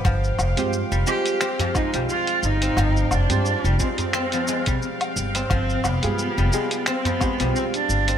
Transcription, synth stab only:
X:1
M:4/4
L:1/16
Q:"Swing 16ths" 1/4=88
K:none
V:1 name="Synth stab"
z3 [_A,CFGc]3 [CFGc]2 z2 [A,CFGc] [CFGc]4- [CFGc]- | [CFGc]3 [_A,CFGc]3 [CFGc]8- [CFGc]2- | [CFGc]3 [C,_A,FG_A]3 [C,FGA]2 z2 [A,CFGc] [CFGc]4- [CFGc] |]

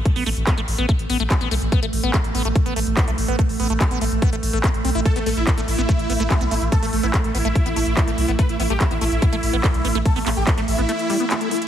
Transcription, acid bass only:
X:1
M:4/4
L:1/16
Q:1/4=144
K:C
V:1 name="Acid bass"
z B, A, z B, A, z B, A, z B, A, z B, A, z | B, A, z B, A, z B, A, z B, A, z B, A, z B, | A, z B, A, z B, A, z B, A, z A, B, z C E | z B, A, z B, A, z B, A, z B, A, z B, A, z |
B, A, z B, A, z B, A, z B, A, z B, A, z B, | A, z B, A, z B, A, z B, A, z B, A, z B, A, | z B, A, z B, A, z B, A, z G, B, z A, A, z |]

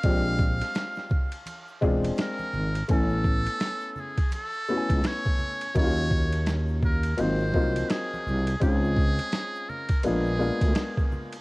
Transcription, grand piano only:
X:1
M:4/4
L:1/16
Q:"Swing 16ths" 1/4=84
K:Bbm
V:1 name="Grand piano"
[A,C=DF=G]6 z4 [A,CDFA]4- [A,CDFA] z | [=A,=B,^C=E^g]6 z4 [A,B,CE_G^g]4- [A,B,CE_G^g] z | [G,B,DE_F=F]6 z2 [G,B,CEF]2 [G,B,CEF]4- [G,B,CEF] z | [A,CDEF]6 z2 [A,B,_C=DF]2 [A,B,CDF]4- [A,B,CDF] z |]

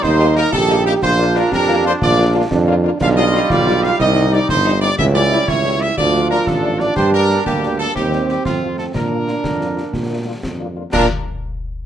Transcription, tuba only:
X:1
M:6/8
L:1/8
Q:3/8=121
K:Bb
V:1 name="Tuba" clef=bass
E,,3 B,,,3 | B,,,3 F,,3 | B,,,3 F,,3 | =B,,,3 B,,,3 |
C,,3 G,,,3 | ^C,,3 C,,3 | D,,3 A,,,3 | G,,3 D,,3 |
E,,3 F,,3 | B,,3 F,,3 | B,,3 F,,3 | B,, z4 z |]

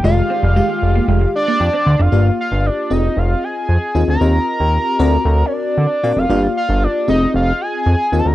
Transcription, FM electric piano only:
X:1
M:4/4
L:1/8
Q:1/4=115
K:Fdor
V:1 name="FM electric piano"
[A,FGd]2 [A,FGf]3 z g c' | [B,FGd]3 [CFAe]3 z [CFAe] | [CFGe]3 [C^E^F^Ad]3 z [CFAd] | [B,FGd]3 [CFAe]3 z [CFAe] |]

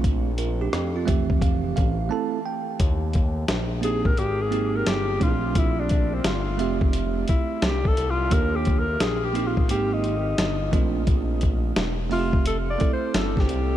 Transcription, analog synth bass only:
X:1
M:4/4
L:1/8
Q:"Swing 16ths" 1/4=87
K:Eb
V:1 name="Analog synth bass" clef=bass
B,,,2 F,, F,,,2 =A,,, z2 | E,,2 B,,,2 A,,,2 G,,, B,,,- | B,,,2 G,,, F,,,2 z C,, C,, | E,,2 B,,,2 A,,,2 G,,, B,,,- |
B,,,2 _F,,, =F,,,2 z G,,, C,, |]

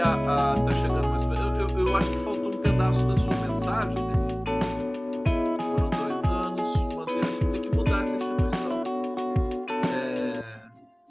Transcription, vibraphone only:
X:1
M:4/4
L:1/16
Q:"Swing 16ths" 1/4=92
K:Bdor
V:1 name="Vibraphone"
[B,EGc^d]8- [B,EGcd]2 z [B,^DEGc]4- [B,DEGc] | [B,DFAc]8- [B,DFAc]2 z [B,DFAc]4- [B,DFAc] | [B,EGc^d]8- [B,EGcd]2 z [B,^DEGc]4- [B,DEGc] | [B,DFAc]8- [B,DFAc]2 z [B,DFAc]4- [B,DFAc] |]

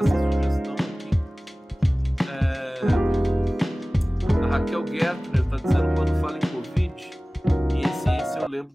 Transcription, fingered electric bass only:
X:1
M:4/4
L:1/16
Q:"Swing 16ths" 1/4=85
K:Db
V:1 name="Fingered electric bass" clef=bass
D,,3 z6 z C,,2 z4 | F,,,4 z2 F,,,2 =E,,,2 z4 ^G,,, z | E,,3 z6 z D,,2 z4 |]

